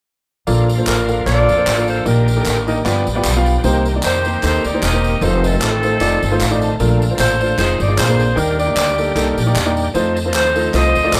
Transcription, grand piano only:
0.47 1.05 A#2 medium
0.47 0.67 A#3 medium
0.47 0.67 F4 medium
0.47 0.67 A4 medium
0.47 0.67 D5 medium
0.77 0.96 A#3 medium
0.77 0.96 F4 medium
0.77 0.96 A4 medium
0.77 0.96 C5 medium
1.08 1.19 A#3 medium
1.08 1.19 F4 medium
1.08 1.19 A4 medium
1.08 1.20 F5 medium
1.25 1.46 A#3 medium
1.25 1.46 F4 medium
1.25 1.47 A4 medium
1.25 1.47 C5 medium
1.57 1.68 A#3 medium
1.57 1.68 F4 medium
1.57 1.69 A4 medium
1.57 1.69 C5 medium
1.76 1.95 A#3 medium
1.76 1.95 F4 medium
1.76 1.95 A4 medium
1.76 1.95 F5 medium
2.05 2.63 A#2 medium
2.05 2.25 A#3 medium
2.05 2.25 D#4 medium
2.05 2.26 G4 medium
2.05 2.26 D5 medium
2.36 2.54 A#3 medium
2.36 2.54 D#4 medium
2.36 2.54 G4 medium
2.36 2.54 A4 medium
2.67 2.78 A#3 medium
2.67 2.78 D#4 medium
2.67 2.78 G4 medium
2.67 2.78 D#5 loud
2.85 3.42 G2 medium
2.85 3.05 B3 medium
2.85 3.05 F4 medium
2.85 3.05 G4 medium
2.85 3.05 D5 medium
3.15 3.27 B3 medium
3.15 3.27 F4 medium
3.15 3.27 G4 medium
3.15 3.27 D5 loud
3.36 3.54 B3 medium
3.36 3.54 F4 medium
3.36 3.54 G4 medium
3.36 3.54 F5 loud
3.64 4.21 C3 medium
3.64 3.84 A#3 medium
3.64 3.84 D#4 medium
3.64 3.84 G4 medium
3.64 3.84 C5 loud
3.95 4.13 A#3 medium
3.95 4.13 D#4 medium
3.95 4.13 G4 medium
3.95 4.13 D5 medium
4.25 4.36 A#3 medium
4.25 4.36 D#4 medium
4.25 4.36 G4 medium
4.25 4.36 C5 medium
4.43 4.63 A#3 medium
4.43 4.63 D#4 medium
4.43 4.63 G4 medium
4.43 4.63 A4 medium
4.74 4.85 A#3 medium
4.74 4.85 D#4 medium
4.74 4.85 G4 medium
4.74 4.85 C5 medium
4.93 5.11 A#3 medium
4.93 5.11 D#4 medium
4.93 5.12 G4 medium
4.93 5.12 C5 medium
5.22 5.42 A3 medium
5.22 5.42 D#4 medium
5.22 5.42 F4 medium
5.22 5.42 C5 medium
5.52 5.70 A3 medium
5.52 5.70 D#4 medium
5.52 5.71 F4 medium
5.52 5.71 A4 medium
5.83 5.94 A3 medium
5.83 5.94 D#4 medium
5.83 5.94 F4 medium
5.83 5.94 C5 medium
6.00 6.20 A3 medium
6.00 6.21 D#4 medium
6.00 6.21 F4 medium
6.00 6.21 D5 loud
6.31 6.42 A3 medium
6.31 6.42 D#4 medium
6.31 6.43 F4 medium
6.31 6.43 C5 loud
6.41 6.61 F5 medium
6.50 6.69 A3 medium
6.50 6.69 D#4 medium
6.50 6.69 F4 medium
6.50 6.69 D5 medium
6.62 6.79 A5 medium
6.80 7.37 A#2 medium
6.80 7.00 A3 medium
6.80 7.00 D4 medium
6.80 7.00 F4 medium
6.80 7.00 A#4 loud
7.10 7.28 A3 medium
7.10 7.28 D4 medium
7.10 7.28 F4 medium
7.10 7.28 C5 medium
7.41 7.51 A3 medium
7.41 7.51 D4 medium
7.41 7.52 F4 medium
7.41 7.52 C5 medium
7.58 7.78 G#3 medium
7.58 7.78 D#4 medium
7.58 7.78 F4 medium
7.58 7.78 C5 medium
7.88 7.97 G#3 medium
7.88 7.97 D#4 medium
7.88 7.98 F4 medium
7.88 7.98 D5 medium
7.97 8.34 A#2 medium
8.08 8.26 A#3 medium
8.08 8.27 D4 medium
8.08 8.27 G#4 medium
8.08 8.27 C5 medium
8.36 8.94 D#3 medium
8.36 8.57 A#3 medium
8.36 8.57 D#4 medium
8.36 8.57 G4 medium
8.36 8.57 D5 medium
8.67 8.85 A#3 medium
8.67 8.85 D#4 medium
8.67 8.85 G4 medium
8.67 8.85 D5 medium
8.98 9.09 A#3 medium
8.98 9.09 D#4 medium
8.98 9.09 G4 medium
8.98 9.09 A4 medium
9.15 9.35 A#3 medium
9.15 9.36 D#4 medium
9.15 9.36 G4 medium
9.15 9.36 A4 medium
9.46 9.57 A#3 medium
9.46 9.57 D#4 medium
9.46 9.58 G4 medium
9.46 9.58 D5 loud
9.65 9.84 A#3 medium
9.65 9.84 D#4 medium
9.65 9.84 G4 medium
9.65 9.84 D5 medium
9.95 10.15 A3 medium
9.95 10.15 D#4 medium
9.95 10.15 F4 medium
9.95 10.15 C5 loud
10.25 10.43 A3 medium
10.25 10.43 D#4 medium
10.25 10.43 F4 medium
10.25 10.43 C5 medium
10.55 10.66 A3 medium
10.55 10.67 D#4 medium
10.55 10.67 F4 medium
10.55 10.67 A4 medium
10.73 10.93 A3 medium
10.73 10.94 D#4 medium
10.73 10.94 F4 medium
10.73 10.94 C5 medium
11.04 11.15 A3 medium
11.04 11.15 D#4 medium
11.04 11.15 F4 medium
11.04 11.16 D5 medium

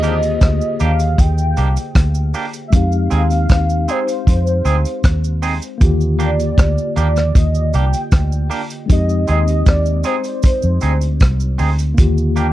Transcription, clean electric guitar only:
0.03 0.13 A#3 medium
0.03 0.14 D4 medium
0.03 0.14 G4 medium
0.80 0.90 A#3 medium
0.80 0.91 D4 medium
0.80 0.91 G4 medium
1.00 muted clean electric guitar stroke soft
1.57 1.67 A#3 medium
1.57 1.68 D4 medium
1.57 1.68 G4 medium
2.34 2.44 A#3 medium
2.34 2.45 D4 medium
2.34 2.45 G4 medium
3.10 3.21 C4 medium
3.10 3.21 D#4 medium
3.10 3.22 G#4 medium
3.88 3.99 C4 medium
3.88 3.99 D#4 medium
3.88 3.99 G#4 medium
4.07 muted clean electric guitar stroke soft
4.65 4.75 C4 medium
4.65 4.75 D#4 medium
4.65 4.76 G#4 medium
5.42 5.53 C4 medium
5.42 5.53 D#4 medium
5.42 5.53 G#4 medium
6.19 6.29 A#3 medium
6.19 6.30 D4 medium
6.19 6.30 G4 medium
6.96 7.07 A#3 medium
6.96 7.07 D4 medium
6.96 7.07 G4 medium
7.16 muted clean electric guitar stroke soft
7.74 7.84 A#3 medium
7.74 7.84 D4 medium
7.74 7.85 G4 medium
8.50 8.60 A#3 medium
8.50 8.61 D4 medium
8.50 8.61 G4 medium
9.28 9.38 C4 medium
9.28 9.38 D#4 medium
9.28 9.38 G#4 medium
10.04 10.15 C4 medium
10.04 10.15 D#4 medium
10.04 10.15 G#4 medium
10.25 muted clean electric guitar stroke soft
10.81 10.92 C4 medium
10.81 10.92 D#4 medium
10.81 10.92 G#4 medium
11.58 11.69 C4 medium
11.58 11.69 D#4 medium
11.58 11.69 G#4 medium
12.36 12.46 A#3 medium
12.36 12.46 D4 medium
12.36 12.47 G4 medium

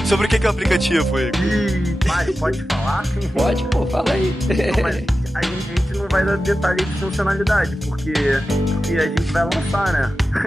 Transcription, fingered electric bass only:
0.00 0.22 E1 medium
0.32 0.56 B1 medium
0.65 0.90 C2 medium
1.00 1.24 C2 medium
1.33 1.58 C2 medium
1.68 1.92 C2 medium
2.02 2.26 C2 loud
2.36 2.60 A1 medium
2.70 2.94 G1 medium
3.04 3.28 B1 medium
3.38 3.63 C2 medium
3.72 3.97 C2 medium
4.06 4.31 C2 medium
4.40 4.65 C2 medium
4.74 4.99 C2 loud
5.09 5.43 B1 medium
5.43 5.67 A1 medium
5.77 6.01 C2 medium
6.11 6.35 D2 medium
6.45 6.69 D2 medium
6.79 7.03 D2 medium
7.13 7.38 D2 medium
7.47 7.71 D2 medium
7.81 8.06 B1 medium
8.16 8.40 A1 medium
8.50 8.99 G1 medium
9.17 9.42 G1 medium
9.52 9.76 G1 medium
9.86 10.10 G1 medium
10.20 10.37 G1 medium

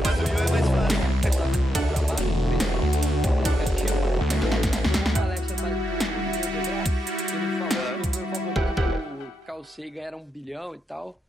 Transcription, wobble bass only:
0.00 0.15 G1 loud
0.16 0.78 E2 loud
0.80 1.00 G1 loud
1.23 1.42 C2 loud
1.75 2.16 D2 medium
2.60 2.80 E1 loud
3.24 3.55 C2 loud
3.57 4.01 F#1 loud
4.01 4.19 F1 loud
4.42 4.83 A1 loud
8.56 8.68 E1 medium
8.77 8.97 E1 medium

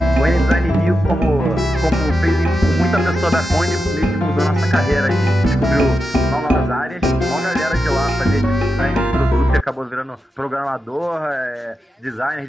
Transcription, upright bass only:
0.00 0.63 C2 medium
0.68 1.02 G2 medium
1.03 1.20 C#2 medium
1.21 2.04 C2 medium
2.09 2.59 E2 medium
2.62 3.44 F2 medium
3.50 3.83 F2 loud
3.85 4.02 F2 medium
4.02 4.85 G2 medium
4.91 5.40 G2 loud
5.44 5.77 C2 loud
5.79 5.92 C2 medium
6.14 6.27 C2 loud
6.49 6.63 C2 loud
7.02 7.16 C2 loud
7.73 8.22 A#1 loud
8.26 9.08 G1 medium
9.13 9.61 C2 loud

